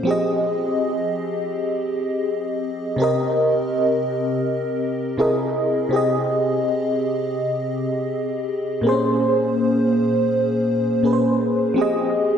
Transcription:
0.03 F3 C4 G4
0.09 G#4 D#5
2.96 C3 C4 G4
3.02 A#4 D#5
5.18 C3 C4 E4 G#4 A#4 D#5
5.89 C3 C4 G4
5.94 G#4 D#5
8.81 A#2 A#3 C4
8.87 G#4 C5
8.92 C#4
11.03 A#2 A#3 C#4 G#4 B4
11.13 C5
11.74 F3 C4 G4
11.80 G#4 D#5

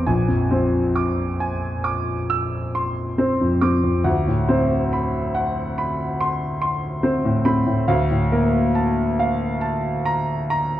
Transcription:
0.06 A#1 G#5
0.28 F2
0.51 C4 C5
0.96 D6
1.40 G#5
1.84 D6
2.30 E6
2.75 C6
3.18 C4 C5
3.41 F2
3.61 C4 D6
3.83 F2
4.04 D2 F#5
4.27 A2
4.49 C4 C5
4.93 B5
5.35 F#5
5.78 B5
6.21 C6
6.62 C6
7.03 C4 C5
7.25 A2
7.45 C4 B5
7.66 A2
7.88 D2 F5
8.11 A2
8.32 A#3 A#4
8.75 A5
9.19 F5
9.61 A5
10.05 A#5
10.50 A#5

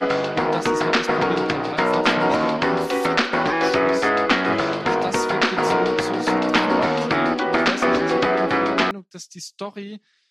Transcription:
Already playing: C#4 E4 G#4 B4 D#5
0.09 G1, open hi-hat, shaker
0.24 closed hi-hat, shaker
0.37 G#1 B3 D#4 F#4 A#4, kick, closed hi-hat, shaker
0.52 closed hi-hat, shaker
0.65 B3 D#4 F#4 A#4, kick, closed hi-hat
0.80 G#1, closed hi-hat, shaker
0.93 snare, clap, closed hi-hat, shaker
1.08 G#1 B3 D#4 F#4 A#4, shaker
1.21 B1 C#4 D#4 F#4 A#4, kick, closed hi-hat, shaker
1.36 closed hi-hat, shaker
1.49 A#1, kick, closed hi-hat, shaker
1.64 closed hi-hat, shaker
1.77 B1 C#4 D#4 F#4 A#4, closed hi-hat, shaker
1.92 closed hi-hat, shaker
2.05 B1, snare, clap, closed hi-hat, shaker
2.20 C#4 D#4 F#4 A#4, shaker
2.34 D#2, kick, open hi-hat, shaker
2.49 closed hi-hat, shaker
2.61 E2 C#4 F#4 G4 B4, kick, closed hi-hat, shaker
2.77 closed hi-hat, shaker
2.90 C#4 F#4 G4 B4, closed hi-hat
3.05 E2, closed hi-hat, shaker
3.18 snare, clap, closed hi-hat, shaker
3.32 E2 C#4 F#4 G4 B4, shaker
3.46 E3, kick, closed hi-hat, shaker
3.60 C#4 F#4 G4 B4, closed hi-hat, shaker
3.74 F#2 C#4 E4 G#4 B4, kick, closed hi-hat, shaker
3.89 closed hi-hat, shaker
4.02 G#2 C#4 E4 G#4 B4, closed hi-hat, shaker
4.17 closed hi-hat, shaker
4.30 F#2, snare, clap, closed hi-hat, shaker
4.45 C#4 E4 G#4 B4, closed hi-hat, shaker
4.58 G1, open hi-hat, shaker
4.73 closed hi-hat, shaker
4.86 G#1 G#3 B3 D#4 F#4 A#4 B4, kick, closed hi-hat, shaker
5.01 closed hi-hat, shaker
5.13 B3 D#4 F#4 A#4, kick, closed hi-hat
5.29 G#1, closed hi-hat, shaker
5.42 snare, clap, closed hi-hat, shaker
5.57 G#1 B3 D#4 F#4 A#4, shaker
5.70 B1 A#3 B3 C#4 D#4 F#4 A#4, kick, closed hi-hat, shaker
5.86 closed hi-hat, shaker
5.99 A#1, kick, closed hi-hat, shaker
6.14 closed hi-hat, shaker
6.26 B1 C#4 D#4 F#4 A#4, closed hi-hat, shaker
6.42 closed hi-hat, shaker
6.54 B1, snare, clap, closed hi-hat, shaker
6.69 C#4 D#4 F#4 A#4, shaker
6.83 D#2, kick, open hi-hat, shaker
6.97 closed hi-hat, shaker
7.10 E2 E3 C#4 F#4 G4 B4, kick, closed hi-hat, shaker
7.25 closed hi-hat, shaker
7.39 C#4 F#4 G4 B4, closed hi-hat
7.53 E2, closed hi-hat, shaker
7.66 snare, clap, closed hi-hat, shaker
7.81 E2 C#4 F#4 G4 B4, shaker
7.94 E3, kick, closed hi-hat, shaker
8.09 C#4 F#4 G4 B4, closed hi-hat, shaker
8.22 F#2 F#3 C#4 E4 G#4 B4, kick, closed hi-hat, shaker
8.37 closed hi-hat, shaker
8.50 G#2 C#4 E4 G#4 B4, kick, closed hi-hat, shaker
8.66 closed hi-hat, shaker
8.78 F#2, snare, clap, closed hi-hat, shaker

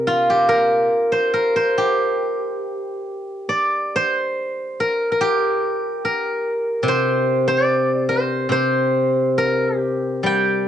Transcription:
Already playing: C3 A#4 C5 D5
0.07 F4
0.30 G4
0.49 A#4
1.12 C5
1.34 A#4
1.56 C5
1.78 G4
3.49 D5
3.96 C5
4.80 A#4
5.12 A#4
5.21 G4
6.05 A#4
6.83 C3
6.88 C5
7.48 C5
7.65 D5
8.09 C5
8.49 C3 C5
9.38 A#4
9.79 G4
10.23 G3 G5

